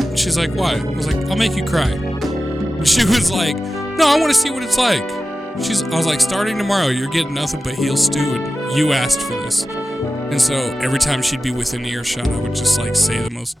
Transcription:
Already playing: tonewheel organ A#4
0.00 fingered electric bass B1, grand piano B2 B3 F#4 G#4 D5, tonewheel organ C#3 D3 G#3, snare
0.36 snare, closed hi-hat
0.55 tonewheel organ G#4
0.67 tonewheel organ C#5
0.74 fingered electric bass B1, tonewheel organ B4, closed hi-hat
1.08 fingered electric bass C#2, tonewheel organ F#3 A#3 C#4 F#4, grand piano G#3, kick, closed hi-hat
1.12 grand piano C#3 C#4 F#4 C#5
1.17 grand piano A#3
1.49 closed hi-hat
1.61 tonewheel organ A#4 C#5
1.83 tonewheel organ G#4, kick, closed hi-hat
2.21 fingered electric bass D2, grand piano D3 A3 D4 F#4 B4, tonewheel organ F#3 C4 E4 A4, snare, clap
2.31 grand piano C5
2.60 high tom
2.79 mid tom
2.97 fingered electric bass F#1, mid tom
3.17 floor tom
3.32 grand piano G2 G3 B3 D4 F#5, tonewheel organ G3 B3 D4 B4 F#5
3.37 grand piano B4
3.73 horn section G4
4.11 horn section A4
4.48 horn section D4 F#4 B4
5.21 horn section G4
5.55 tonewheel organ C3 G3 B3 E4 B4, grand piano C3 G3 B3 E4, horn section B3 E4 G4
5.60 grand piano B4
7.06 tonewheel organ E5, grand piano B5
7.43 tonewheel organ G5, grand piano G5
7.78 grand piano C#3 G3 A3 C#4 E4, tonewheel organ C#3 A4
7.82 tonewheel organ G3 A3 C#4 E4, grand piano G#4
7.89 grand piano A4
8.18 horn section A4
8.55 horn section B4
8.93 horn section C#5
9.30 horn section B4
9.68 horn section A4
9.99 grand piano B2 A3 B3 D4 F#4
10.04 tonewheel organ A3 B3 D4 F#4 B4, horn section D4 F#4 A4, grand piano A4
10.10 grand piano B4
12.23 fingered electric bass G1, grand piano G2 G3 B3 D4 F#4 A4, kick, ride
12.27 tonewheel organ G3 B3 D4 F#4 A4
12.32 grand piano B4, tonewheel organ B4
12.63 horn section B4, ride
12.99 horn section A4, ride

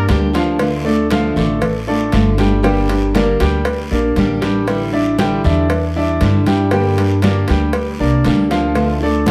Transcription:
Already playing: grand piano A#3 A#4 D5
0.08 upright bass D2, steel-string acoustic guitar D3 G3 A#3 D4 G4, cowbell, high conga, short guiro
0.33 grand piano F3 F4 F5, steel-string acoustic guitar A#3 D4 G4, cowbell, short guiro
0.59 steel-string acoustic guitar D3 A3 D4 F4, cowbell, high conga, long guiro
0.85 grand piano A3 A4 D5, steel-string acoustic guitar A3 D4 F4, high conga
1.10 steel-string acoustic guitar D3 A3 D4 F4, grand piano F3 F4 F5, cowbell, high conga, short guiro
1.36 upright bass A1, grand piano A3 A4 D5, low conga, short guiro
1.61 muted steel-string acoustic guitar stroke, cowbell, high conga, low conga, long guiro
1.87 grand piano A3 A4 D5, steel-string acoustic guitar A3 D4 F4, high conga
2.12 upright bass G1, steel-string acoustic guitar D3 A3 D4 F4, cowbell, high conga, short guiro
2.37 grand piano G3 G4 G5, steel-string acoustic guitar A3 D4 F4, cowbell, high conga, short guiro
2.63 steel-string acoustic guitar D3 G3 A#3 D4 G4, grand piano G3 G4 G5, cowbell, high conga, long guiro
2.89 steel-string acoustic guitar A#3 D4 G4, cowbell, high conga
3.14 steel-string acoustic guitar D3 G3 A#3 D4 G4, grand piano A#3 A#4 D5, cowbell, high conga, short guiro
3.40 upright bass D2, grand piano G3 G4 G5, cowbell, high conga, short guiro
3.65 muted steel-string acoustic guitar stroke, cowbell, high conga, long guiro
3.91 upright bass A#1, grand piano A#3 A#4 D5, steel-string acoustic guitar A#3 D4 G4, high conga
4.16 upright bass A1, steel-string acoustic guitar D3 G3 A#3 D4 G4, cowbell, high conga, short guiro
4.41 grand piano G3 G4 G5, steel-string acoustic guitar A#3 D4 G4, cowbell, high conga, short guiro
4.67 steel-string acoustic guitar D3 G3 D4 E4, cowbell, high conga, long guiro
4.92 steel-string acoustic guitar G3 D4 E4, grand piano D4 D5 E5, high conga
5.19 steel-string acoustic guitar D3 G3 D4 E4, grand piano G3 G4 G5, cowbell, high conga, short guiro
5.44 upright bass E2, grand piano D4 D5 E5, low conga, short guiro
5.70 muted steel-string acoustic guitar stroke, cowbell, high conga, long guiro
5.96 steel-string acoustic guitar G3 D4 E4, grand piano D4 D5 E5, high conga
6.20 upright bass G2, steel-string acoustic guitar D3 G3 D4 E4, cowbell, high conga, short guiro
6.46 grand piano G3 G4 G5, steel-string acoustic guitar G3 D4 E4, cowbell, high conga, short guiro
6.71 steel-string acoustic guitar D3 G3 A#3 D4 G4, grand piano G3 G4 G5, cowbell, long guiro
6.97 steel-string acoustic guitar A#3 D4 G4, cowbell, high conga
7.22 steel-string acoustic guitar D3 G3 A#3 D4 G4, grand piano A#3 A#4 D5, cowbell, high conga, short guiro
7.48 upright bass D2, grand piano G3 G4 G5, cowbell, high conga, short guiro
7.73 muted steel-string acoustic guitar stroke, cowbell, high conga, long guiro
7.99 upright bass C2, grand piano A#3 A#4 D5, steel-string acoustic guitar A#3 D4 G4, high conga
8.24 upright bass D2, steel-string acoustic guitar D3 G3 A#3 D4 G4, cowbell, high conga, short guiro
8.50 grand piano F3 F4 F5, steel-string acoustic guitar A#3 D4 G4, cowbell, short guiro
8.75 steel-string acoustic guitar D3 A3 D4 F4, cowbell, high conga, long guiro
9.00 grand piano A3 A4 D5, steel-string acoustic guitar A3 D4 F4, high conga
9.26 steel-string acoustic guitar D3 A3, high conga

